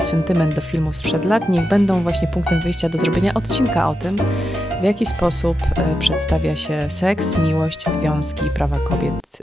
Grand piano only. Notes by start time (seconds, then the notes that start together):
Already playing: G3 A#3 D4 D#4
0.00 D5
0.36 D#5
1.04 G3 A#3 D4 D#4
1.41 G5
1.58 F#5
2.11 E5
2.46 F#5
2.98 G3 B3 C#4 F#4
3.49 G3 A#3 C4 D#4 D#5
3.68 F5
4.18 G3 A#3 C4 D#4 D5
4.54 D#5
4.70 F5
5.06 G5
5.61 G5
5.76 F3 G#3 B3 D#4 F5
6.12 C#5
6.65 D#5
7.17 F#3 A3 C4 D#4
7.35 D#5
7.86 F3 A3 C4 D4 D5
8.38 C5
8.76 A#4
8.89 F3 A3 C4 F4